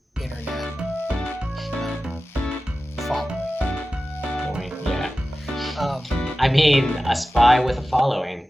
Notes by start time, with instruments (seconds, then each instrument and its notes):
0.16 fingered electric bass D2, bombo low, high conga, high timbale, long guiro
0.32 bombo rim
0.47 transistor combo organ D4 F#4 A4, accordion D5, bombo rim, high conga, high timbale, short guiro
0.63 high timbale, short guiro
0.78 fingered electric bass A1, accordion E5, high conga, low conga, high timbale, long guiro
1.09 fingered electric bass F#2, transistor combo organ D4 F#4 A4, accordion F#5, bombo low, bombo rim, high conga, high timbale, low timbale, short guiro
1.25 high timbale, short guiro
1.41 fingered electric bass A1, accordion C#5, bombo low, high conga, high timbale, long guiro
1.58 bombo rim
1.73 transistor combo organ C#4 E4 A4, bombo rim, high conga, high timbale, short guiro
1.88 high timbale, short guiro
2.04 fingered electric bass E2, high conga, low conga, high timbale, long guiro
2.35 fingered electric bass C#2, transistor combo organ C#4 E4 A4, bombo low, bombo rim, high conga, high timbale, short guiro
2.51 high timbale, short guiro
2.67 fingered electric bass D2, bombo low, high conga, high timbale, long guiro
2.98 transistor combo organ D4 F#4 A4, accordion D5, bombo rim, high conga, high timbale, short guiro
3.14 high timbale, short guiro
3.30 fingered electric bass A1, accordion E5, high conga, low conga, high timbale, long guiro
3.60 fingered electric bass F#2, transistor combo organ D4 F#4 A4, accordion F#5, bombo low, bombo rim, high conga, high timbale, low timbale, short guiro
3.76 high timbale, short guiro
3.92 fingered electric bass D2, accordion F#5, bombo low, high conga, high timbale, long guiro
4.23 transistor combo organ D4 F#4 A4, bombo rim, high conga, high timbale, short guiro
4.38 high timbale, short guiro
4.54 fingered electric bass A1, high conga, low conga, high timbale, long guiro
4.71 high timbale
4.86 fingered electric bass F#2, transistor combo organ D4 F#4 A4, bombo low, bombo rim, high conga, high timbale, short guiro
5.02 low timbale, short guiro
5.17 fingered electric bass D2, bombo low, high conga, high timbale, long guiro
5.33 bombo rim
5.48 transistor combo organ D4 F#4 A4, bombo rim, high conga, high timbale, short guiro
5.64 high timbale, short guiro
5.80 fingered electric bass A1, high conga, low conga, high timbale, long guiro
6.10 fingered electric bass E2, transistor combo organ D4 F#4 B4, bombo low, bombo rim, high conga, low conga, high timbale, low timbale, short guiro
6.27 high timbale, short guiro
6.42 fingered electric bass A1, bombo low, high conga, low conga, high timbale, long guiro
6.58 bombo rim
6.73 transistor combo organ C#4 E4 A4, bombo rim, high conga, high timbale, short guiro
6.89 high timbale, short guiro
7.05 fingered electric bass E2, high conga, low conga, high timbale, long guiro
7.36 fingered electric bass C#2, transistor combo organ C#4 E4 A4, bombo low, bombo rim, high conga, low conga, high timbale, low timbale, short guiro
7.52 high timbale, short guiro
7.67 fingered electric bass D2, bombo low, high conga, low conga, high timbale, long guiro
7.98 transistor combo organ D4 F#4